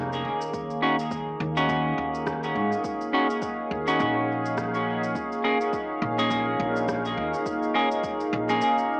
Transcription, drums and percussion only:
0.13 shaker soft
0.41 shaker soft
0.54 kick loud
0.54 shaker medium
0.70 shaker soft
0.99 shaker soft
1.11 kick loud
1.11 shaker soft
1.57 shaker soft
1.69 kick loud
1.69 shaker soft
2.15 shaker soft
2.27 kick loud
2.27 cross-stick medium
2.27 shaker medium
2.44 shaker soft
2.72 shaker soft
2.84 kick loud
2.84 shaker soft
3.01 shaker soft
3.30 shaker soft
3.42 kick loud
3.42 shaker soft
3.88 shaker soft
4.00 kick loud
4.00 shaker soft
4.46 shaker soft
4.58 kick loud
4.58 cross-stick medium
4.58 shaker soft
4.74 shaker soft
5.03 shaker soft
5.15 kick loud
5.15 shaker medium
5.32 shaker soft
5.61 shaker soft
5.73 kick loud
5.73 shaker medium
6.19 shaker soft
6.31 kick loud
6.31 shaker medium
6.76 shaker soft
6.88 kick loud
6.88 cross-stick medium
6.88 shaker medium
7.05 shaker soft
7.34 shaker soft
7.46 kick loud
7.46 shaker medium
7.63 shaker soft
7.91 shaker soft
8.04 kick loud
8.04 shaker medium
8.20 shaker soft
8.49 shaker soft
8.61 shaker medium
8.78 shaker soft

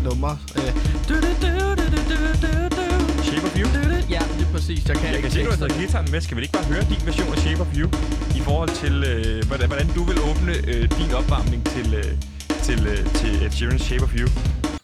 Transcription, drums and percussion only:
0.11 closed hi-hat medium
0.29 closed hi-hat medium
0.48 closed hi-hat medium
0.58 snare loud
0.67 closed hi-hat medium
0.76 snare medium
0.85 kick loud
0.85 closed hi-hat medium
0.95 snare soft
1.04 closed hi-hat medium
1.13 snare medium
1.22 snare loud
1.22 closed hi-hat medium
1.32 snare medium
1.41 snare soft
1.41 closed hi-hat medium
1.60 closed hi-hat medium
1.78 snare loud
1.78 closed hi-hat medium
1.88 kick loud
1.97 snare loud
1.97 closed hi-hat medium
2.07 snare medium
2.16 snare medium
2.16 closed hi-hat medium
2.25 snare medium
2.34 kick loud
2.34 open hi-hat medium
2.44 snare soft
2.53 kick medium
2.53 closed hi-hat medium
2.71 snare loud
2.71 closed hi-hat medium
2.81 snare soft
2.90 snare loud
2.90 closed hi-hat medium
3.00 snare loud
3.00 closed hi-hat medium
3.09 snare loud
3.09 closed hi-hat medium
3.18 snare loud
3.18 closed hi-hat medium
3.27 snare loud
3.27 closed hi-hat medium
3.37 snare loud
3.37 closed hi-hat medium
3.46 snare loud
3.46 closed hi-hat medium
3.56 kick loud
3.56 closed hi-hat medium
3.65 snare loud
3.65 closed hi-hat medium
3.74 closed hi-hat medium
3.83 kick loud
3.83 closed hi-hat medium
3.93 snare soft
4.02 closed hi-hat medium
4.12 snare medium
4.20 snare loud
4.20 closed hi-hat medium
4.30 snare medium
4.39 snare soft
4.39 closed hi-hat medium
4.58 closed hi-hat medium
4.76 closed hi-hat medium
4.86 kick loud
4.95 snare loud
4.95 closed hi-hat medium
5.05 snare medium
5.14 snare medium
5.14 closed hi-hat medium
5.23 snare medium
5.32 kick loud
5.32 open hi-hat medium
5.42 snare soft
5.51 kick loud
5.51 closed hi-hat medium
5.70 snare loud
5.70 closed hi-hat medium
5.79 snare soft
5.88 closed hi-hat medium
6.07 closed hi-hat medium
6.26 closed hi-hat medium
6.44 closed hi-hat medium
6.54 snare loud
6.63 closed hi-hat medium
6.72 snare medium
6.81 kick loud
6.81 closed hi-hat medium
6.91 snare soft
7.00 closed hi-hat medium
7.10 snare medium
7.18 snare loud
7.18 closed hi-hat medium
7.28 snare medium
7.37 snare loud
7.37 closed hi-hat medium
7.47 snare soft
7.56 snare soft
7.56 closed hi-hat medium
7.74 closed hi-hat medium
7.84 kick loud
7.93 snare loud
7.93 closed hi-hat medium
8.03 snare medium
8.12 snare medium
8.12 closed hi-hat medium
8.21 snare medium
8.30 kick loud
8.30 open hi-hat medium
8.40 snare soft
8.49 kick loud
8.49 closed hi-hat medium
8.68 snare loud
8.68 closed hi-hat medium
8.77 snare soft
8.86 closed hi-hat medium
9.05 closed hi-hat medium
9.24 closed hi-hat medium
9.42 kick loud
9.42 closed hi-hat medium
9.52 snare soft
9.61 closed hi-hat medium
9.71 snare soft
9.79 kick loud
9.79 closed hi-hat medium
9.89 snare soft
9.98 closed hi-hat medium
10.08 snare medium
10.17 snare loud
10.17 closed hi-hat medium
10.26 snare medium
10.36 snare soft
10.36 closed hi-hat medium
10.54 closed hi-hat medium
10.73 closed hi-hat medium
10.82 kick loud
10.91 snare loud
10.91 closed hi-hat medium
11.01 snare medium
11.10 snare medium
11.10 closed hi-hat medium
11.20 snare medium
11.29 kick loud
11.29 open hi-hat medium
11.38 snare soft
11.47 kick loud
11.47 closed hi-hat medium
11.66 snare loud
11.66 closed hi-hat medium
11.75 snare soft
11.84 closed hi-hat medium
12.03 closed hi-hat medium
12.22 closed hi-hat medium
12.40 closed hi-hat medium
12.50 snare loud
12.59 closed hi-hat medium
12.69 snare medium
12.78 kick loud
12.78 closed hi-hat medium
12.87 snare soft
12.96 closed hi-hat medium
13.06 snare medium
13.15 snare loud
13.15 closed hi-hat medium
13.25 snare medium
13.34 snare soft
13.34 closed hi-hat medium
13.52 closed hi-hat medium
13.71 kick loud
13.71 closed hi-hat medium
13.80 snare soft
13.89 closed hi-hat medium
13.99 kick loud
13.99 closed hi-hat medium
14.18 closed hi-hat medium
14.27 kick loud
14.27 open hi-hat medium
14.36 snare soft
14.45 kick loud
14.45 closed hi-hat medium
14.64 snare loud
14.64 closed hi-hat medium
14.74 snare soft

